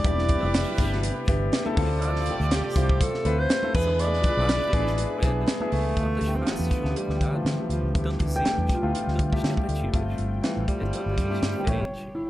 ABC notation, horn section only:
X:1
M:4/4
L:1/8
Q:"Swing 16ths" 1/4=121
K:Ddor
V:1 name="Horn section"
[G,EB]6 z [A,Fd]- | [A,Fd]6 z [^G,EB]- | [^G,EB]6- [G,EB] z | z8 |
z8 | z8 |]